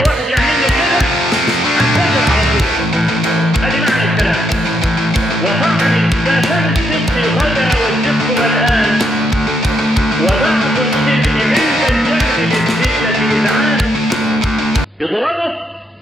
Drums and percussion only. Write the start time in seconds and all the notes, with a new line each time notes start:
0.05 kick, china
0.37 kick
0.69 kick, china
1.00 kick
1.32 snare
1.48 snare
1.80 high tom
1.95 mid tom
2.27 floor tom
2.43 floor tom
2.59 kick, china
3.24 china
3.56 kick
3.88 snare, china
4.20 kick
4.52 kick, china
4.84 kick
5.16 kick, china
5.80 china
6.12 kick
6.43 snare, china
6.76 kick
7.07 kick, china
7.40 kick
7.72 kick, china
8.37 china
8.68 kick
9.01 snare, china
9.33 kick
9.65 kick, china
9.97 kick
10.29 kick, china
10.93 china
11.25 kick
11.57 snare, china
11.88 kick
12.20 kick, china
12.53 snare
12.69 snare
12.85 kick, china
13.48 china
13.80 kick
14.12 snare, china
14.44 kick
14.76 kick, china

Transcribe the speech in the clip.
واحد يعمل لي كده هنفجر على طول. أدي معنى الكلام. وطعن كافم الزق غدا والزق ملآن. وبعض الحلم عند الجهل للذلة إذعان يضربه